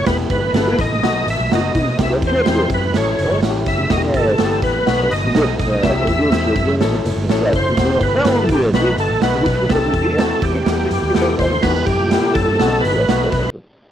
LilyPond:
<<
  \new Staff \with { instrumentName = "Tonewheel organ" } { \time 4/4 \key e \minor \tempo 4 = 124 b'8 b'4 dis''4 e''8 dis''4 | e''8 c''4 b'8 cis''4 r8 e''8 | dis''8 a'4 b'4 dis''4 dis''8 | e''2 r4. c''8~ |
c''8 b'8.~ b'32 a'32 g'8 b'8 a'8 b'4 | a'4. g'2 c''8 | b'8 g'4 a'4 b'4 b'8 | }
  \new Staff \with { instrumentName = "Grand piano" } { \time 4/4 \key e \minor <b e' g'>8 r8 <b e' a'>8 r8 <b dis' fis'>8 r8 <b dis' fis'>8 r8 | <c' dis' e' g'>8 r8 <c' e' g'>8 r8 <cis' e' a'>8 r8 <cis' e' fis' g'>8 r8 | <b e' fis' g'>8 r8 <b e' fis' g'>8 r8 <b dis' fis'>8 r8 <b dis' a'>8 r8 | <c' e' fis' g'>8 r8 <c' e' g'>8 r8 <cis' e' a'>8 r8 <cis' e' a'>8 r8 |
<b e' fis' g'>8 r8 <b e' a'>8 r8 <b c' dis' fis'>8 r8 <b dis' fis'>8 r8 | <c' e' g'>8 r8 <c' e' fis'>8 r8 <b e' g'>8 r8 <b e' a'>8 r8 | <b e' fis' g'>8 r8 <b e' g'>8 r8 <b c' dis' fis'>8 r8 <b dis' fis'>8 r8 | }
  \new Staff \with { instrumentName = "Fingered electric bass" } { \clef bass \time 4/4 \key e \minor e,,8 g,,8 g,,8 a,,8 b,,8 a,,16 b,,16 fis,,8 b,8 | c,8 e,8 e,8 fis,8 a,,8 fis,,16 g,,16 a,,8 fis,,8 | e,,8 g,,8 g,,8 a,,8 b,,8 g,,16 a,,16 b,,8 b,,8 | c,8 e,8 e,8 fis,8 a,,8 fis,,16 g,,16 a,,8 fis,,8 |
e,,8 g,,8 g,,8 a,,8 b,,8 g,,16 a,,16 b,,8 b,,8 | c,8 e,4 e,8 e,8 fis,16 dis,16 e,8 dis,8 | e,8 fis,8. r16 fis,16 g,16 b,,8 g,,16 a,,16 b,,8 b,,8 | }
  \new DrumStaff \with { instrumentName = "Drums" } \drummode { \time 4/4 <hh bd sn>8 <hh bd>8 <hh sn>8 <hh bd>8 <hh sn>8 hh8 <hh sn>8 <hh bd sn>8 | <hh bd sn>8 <hh bd>8 <hh sn>8 <hh bd>8 <hh sn>8 hh8 <hh sn>8 <hh bd sn>8 | <hh bd sn>8 <hh bd>8 <hh sn>8 <hh bd>8 <hh sn>8 hh8 <hh sn>8 <hh bd sn>8 | <hh bd sn>8 <hh bd>8 <hh sn>8 <hh bd>8 <hh sn>8 hh8 <hh sn>8 <hh bd>8 |
<hh bd sn>8 <hh bd>8 <hh sn>8 <hh bd>8 <hh sn>8 hh8 <hh sn>8 <hh bd sn>8 | <hh bd sn>8 <hh bd>8 <hh sn>8 <hh bd>8 <hh sn>8 hh8 <hh sn>8 <hh bd sn>8 | <cymc bd sn>8 <hh bd>8 <hh sn>8 <hh bd>8 <hh sn>8 hh8 <hh sn>8 <hh bd sn>8 | }
>>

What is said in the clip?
Но Всевышний, который судит с милосердием, он заменяет э, телесное увечье денежной компенсации. Но на самом деле ты совершил такой грех, как если бы тебе полагалось бы вынуть, э, вынуть глаз. Вот этот